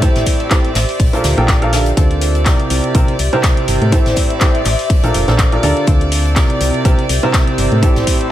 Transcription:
Already playing: G4 C5 D5 E5
0.02 A2 C4 E4 G4 A4 C5, kick, closed hi-hat
0.15 A1, snare, closed hi-hat
0.26 kick, closed hi-hat, open hi-hat
0.40 closed hi-hat
0.50 A2 C4 E4 G4 A4 C5, kick, snare, clap, closed hi-hat
0.64 closed hi-hat
0.75 A1, snare, clap, closed hi-hat, open hi-hat
0.89 open hi-hat
1.00 A#1 F4, kick, closed hi-hat, open hi-hat
1.13 A#2 D4 F4 A4 A#4 C5, closed hi-hat
1.24 D2 D5, snare, closed hi-hat, open hi-hat
1.38 A#1 A#2 D4 F4 A4 A#4 G5, closed hi-hat
1.48 kick, snare, clap, closed hi-hat
1.62 A#2 D4 F4 A4 A#4 F5, closed hi-hat
1.73 D3 D4 F4 A4 A#4 F5, snare, closed hi-hat, open hi-hat
1.86 closed hi-hat
1.97 D2 D3 C4 D4 F4 G4 A4 C5 D5, kick, closed hi-hat
2.11 closed hi-hat
2.21 C5, closed hi-hat, open hi-hat
2.31 E5, closed hi-hat
2.35 closed hi-hat
2.45 C3 C4 E4 G4 A#4 D5, kick, snare, clap, closed hi-hat
2.60 closed hi-hat
2.70 C2, closed hi-hat, open hi-hat
2.84 closed hi-hat
2.94 C2 C3 C4 E4 G4 A#4 C5, kick, closed hi-hat
3.08 closed hi-hat
3.19 C2, closed hi-hat, open hi-hat
3.33 C3 C4 E4 G4 A#4 C5, closed hi-hat
3.43 kick, snare, clap, closed hi-hat
3.57 closed hi-hat
3.68 G1, closed hi-hat, open hi-hat
3.82 A2, closed hi-hat
3.92 A2 C4 E4 G4 A4 C5, kick, closed hi-hat
4.06 A1, snare, closed hi-hat
4.16 kick, closed hi-hat, open hi-hat
4.30 closed hi-hat
4.41 A2 C4 E4 G4 A4 C5, kick, snare, clap, closed hi-hat
4.55 closed hi-hat
4.65 A1, clap, closed hi-hat, open hi-hat
4.79 open hi-hat
4.90 F4, kick, closed hi-hat, open hi-hat
5.04 A#1 A#2 D4 F4 A4 A#4 C5, closed hi-hat
5.14 F1, closed hi-hat, open hi-hat
5.28 A#1 A#2 D4 F4 A4 A#4 C5, snare, closed hi-hat
5.38 kick, snare, clap, closed hi-hat
5.52 A#2 D4 F4 A4 A#4 D5, closed hi-hat
5.63 D2 D3 D4 F4 A4 A#4 D5, closed hi-hat, open hi-hat
5.77 closed hi-hat
5.87 D2 D3 C4 D4 F4 G4 A4 C5, kick, closed hi-hat
5.99 C5, closed hi-hat
6.12 closed hi-hat, open hi-hat
6.22 E5, closed hi-hat
6.26 closed hi-hat
6.36 C3 C4 E4 G4 A#4 D5, kick, snare, clap, closed hi-hat
6.50 closed hi-hat
6.61 C2, closed hi-hat, open hi-hat
6.74 closed hi-hat
6.85 C2 C3 C4 E4 G4 A#4 C5, kick, closed hi-hat
6.99 closed hi-hat
7.09 C2, closed hi-hat, open hi-hat
7.23 C3 C4 E4 G4 A#4 C5, closed hi-hat
7.33 kick, snare, clap, closed hi-hat
7.47 closed hi-hat
7.58 G1, closed hi-hat, open hi-hat
7.72 A2, closed hi-hat
7.83 A2 C4 E4 G4 A4 C5, kick, closed hi-hat
7.96 A1, snare, closed hi-hat
8.07 kick, closed hi-hat, open hi-hat
8.21 closed hi-hat

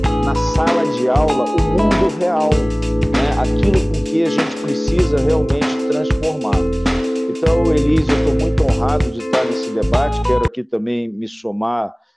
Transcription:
0.03 A1 A3 D4 E4 G#4 B4, kick, closed hi-hat
0.23 closed hi-hat
0.35 B4, closed hi-hat
0.54 kick, closed hi-hat
0.66 A3 D4 E4 G#4 B4, snare, clap
0.85 closed hi-hat
0.97 closed hi-hat
1.16 G#1, kick, closed hi-hat
1.28 G#4, closed hi-hat
1.46 closed hi-hat
1.58 G1 A3 D4 E4 G#4 B4, kick, closed hi-hat
1.78 E4, closed hi-hat
1.91 snare, clap
2.09 closed hi-hat
2.21 closed hi-hat
2.40 closed hi-hat
2.52 A1 A3 D4 E4 G#4 B4, kick, closed hi-hat
2.70 closed hi-hat
2.82 closed hi-hat
3.01 kick, closed hi-hat
3.12 A3 D4 E4 G#4 B4, snare, clap
3.32 closed hi-hat
3.44 closed hi-hat
3.63 G#1, kick, closed hi-hat
3.74 G#1, kick, closed hi-hat
3.94 closed hi-hat
4.05 closed hi-hat
4.25 A3 D4 E4 G#4 B4, closed hi-hat
4.38 snare, clap
4.56 closed hi-hat
4.68 closed hi-hat
4.87 G#1, closed hi-hat
4.97 A1 C4 E4 A4 C5, kick, closed hi-hat
5.17 closed hi-hat
5.29 closed hi-hat
5.49 kick, closed hi-hat
5.61 C4 E4 A4 C5, snare, clap
5.79 closed hi-hat
5.92 closed hi-hat
6.11 G1, kick, closed hi-hat
6.23 closed hi-hat
6.41 closed hi-hat
6.52 E1 C4 E4 A4 C5, kick, closed hi-hat
6.73 closed hi-hat
6.86 snare, clap
7.04 closed hi-hat
7.16 closed hi-hat
7.35 closed hi-hat
7.46 A1 C4 E4 A4 C5, kick, closed hi-hat
7.65 closed hi-hat
7.77 closed hi-hat
7.96 kick, closed hi-hat
8.07 C4 E4 A4 C5, snare, clap
8.27 closed hi-hat
8.39 closed hi-hat
8.58 G1, kick, closed hi-hat
8.69 G1, kick, closed hi-hat
8.89 closed hi-hat
9.00 kick, closed hi-hat
9.19 C4 E4 A4 C5, closed hi-hat
9.33 snare, clap
9.51 closed hi-hat
9.63 closed hi-hat
9.82 G#1, closed hi-hat
9.94 A1 G#4, kick, closed hi-hat
10.12 closed hi-hat
10.24 B4, closed hi-hat
10.44 closed hi-hat

